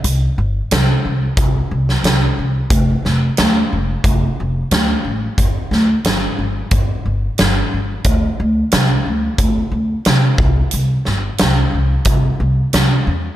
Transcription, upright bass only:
\new Staff \with { instrumentName = "Upright bass" } { \clef bass \time 4/4 \key c \lydian \tempo 4 = 90 c,8 g,,8 c,8 c,8 c,8 c,8 c,8 c,8 | f,,8 f,,8 d,8 f,,8 f,,8 f,,8 d,8 a,,8 | g,,8 d,8 g,,8 g,,8 g,,8 g,,8 g,,8 g,,8 | d,8 d,8 c,8 d,8 d,8 d,8 c8 c,8 |
c,8 g,,8 c,8 c,8 c,8 c,8 c,8 e,8 | }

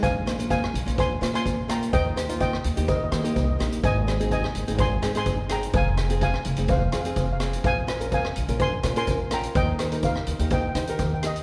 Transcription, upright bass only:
\new Staff \with { instrumentName = "Upright bass" } { \clef bass \time 4/4 \key bes \dorian \tempo 4 = 126 bes,,4. bes,,16 bes,,8. bes,8 bes,,4 | ees,4. ees,16 ees,8. ees8 c,8 bes,,8 | aes,,4. aes,,16 aes,,8. aes,8 g,,4 | f,,4. f,,16 f,,8. f,8 f,,4 |
bes,,4. bes,,16 bes,,8. bes,8 bes,,4 | ees,4. ees,16 ees,8. ees8 ees,4 | }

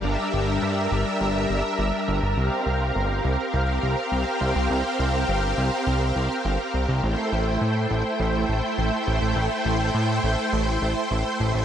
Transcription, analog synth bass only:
\new Staff \with { instrumentName = "Analog synth bass" } { \clef bass \time 4/4 \key c \mixolydian \tempo 4 = 103 g,,16 r16 g,,8 g,8 g,,16 r16 g,,8 g,,16 r16 g,,16 r16 g,,16 g,,16 | c,16 r16 c,8 g,,8 c,16 r16 c,8 c,16 r16 c,16 r16 c,16 c,16 | c,16 r16 c,8 g,,8 c,16 r16 c,8 c,16 r16 g,,16 r16 c,16 c,16 | a,,16 r16 a,,8 a,8 a,,16 r16 a,,8 a,,16 r16 a,,16 r16 a,,16 a,,16 |
a,,16 r16 a,,8 a,8 a,,16 r16 a,,8 a,,16 r16 a,,16 r16 a,,16 a,,16 | }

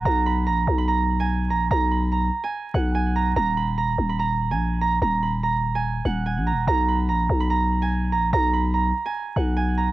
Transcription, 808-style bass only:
\new Staff \with { instrumentName = "808-style bass" } { \clef bass \time 4/4 \key aes \dorian \tempo 4 = 145 ces,4 bes,,8 ces,2 bes,,8 | ces,4. r4 ces,4. | ees,,4. ees,,4~ ees,,16 bes,,4~ bes,,16 | ees,,2~ ees,,8 ees,,8. bes,,16. ees,,16. |
ces,4 bes,,8 ces,2 bes,,8 | ces,4. r4 ces,4. | }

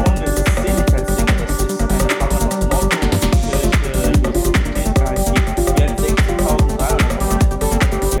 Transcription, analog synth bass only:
\new Staff \with { instrumentName = "Analog synth bass" } { \clef bass \time 4/4 \key g \minor \tempo 4 = 147 r16 g,,16 g,,16 g,,16 r16 g,,16 a,,16 g,,16 r16 g,,16 g,,16 g,,16 r16 g,,16 g,,16 g,,16 | r16 g,,16 g,,16 g,,16 r16 g,,16 a,,16 g,,16 r16 g,,16 g,,16 g,,16 r16 g,,16 g,16 f,,16 | r16 g,,16 g,,16 g,,16 r16 g,,16 a,,16 g,,16 r16 g,,16 g,,16 g,,16 r16 g,,16 g,,16 g,,16 | r16 g,,16 g,,16 g,,16 r16 g,,16 a,,16 g,,16 r16 g,,16 g,,16 g,,16 r16 g,,16 g,,16 g,,16 |
r16 g,,16 g,,16 g,,16 r16 g,,16 a,,16 g,,16 r16 g,,16 g,,16 g,,16 r16 g,,16 g,,16 g,,16 | }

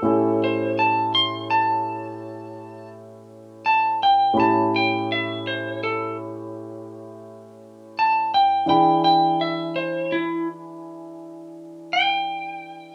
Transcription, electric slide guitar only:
\new Staff \with { instrumentName = "Electric slide guitar" } { \time 12/8 \key a \mixolydian \tempo 4. = 56 a'8 c''8 a''8 c'''8 a''2 r4 a''8 g''8 | a''8 g''8 e''8 c''8 a'8 r2 r8 a''8 g''8 | g''8 g''8 e''8 c''8 e'8 r2 g''4. | }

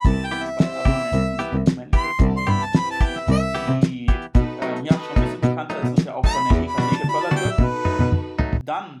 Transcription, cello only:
\new Staff \with { instrumentName = "Cello" } { \clef bass \time 4/4 \key c \lydian \tempo 4 = 112 c,8 r4 c8 c,8. c,4~ c,16 | c,8 g,4. c,8. c8 r8. | b,8 r4 b,8 b,8. b,4~ b,16 | e,8 b,4. b,8. b,8 r8. | }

